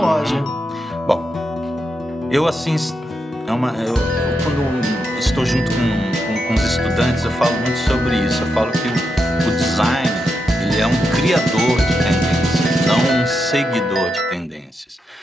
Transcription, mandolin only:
X:1
M:3/4
L:1/8
Q:1/4=138
K:E
V:1 name="Mandolin"
z6 | z6 | z6 | B e B f B b |
B e B a B b | e f e b e e' | d f d b d d' | e f e b e e' |
e a e b e e' | e f e b e e' | e g e b e e' |]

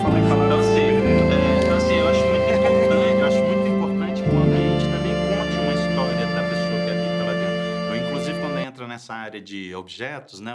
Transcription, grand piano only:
X:1
M:4/4
L:1/8
Q:1/4=55
K:Dm
V:1 name="Grand piano" clef=bass
A,,,2 E,,6 | [D,,D,F,A,FA]8 |]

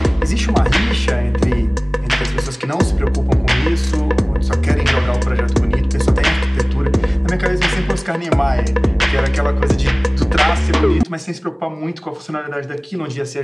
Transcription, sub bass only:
X:1
M:4/4
L:1/8
Q:"Swing 16ths" 1/4=174
K:Cm
V:1 name="Sub bass" clef=bass
C,,4 C,,4- | C,,2 G,,,4 z2 | C,,4 C,,4- | C,,2 E,,3 C,,3 |
C,,4 C,,4- | C,,2 G,,,4 z2 | C,,4 C,,4- | C,,2 C,,3 D,,3 |]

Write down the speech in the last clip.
existe uma rixa entre, entre as pessoas que não se preocupam com isso, onde só querem jogar o projeto bonito, o pessoal tem arquitetura. Na minha cabeça vem sempre o Oscar Niemeyer, que era aquela coisa de, do traço ser bonito, mas sem se preocupar muito com a funcionalidade daquilo, onde ia ser a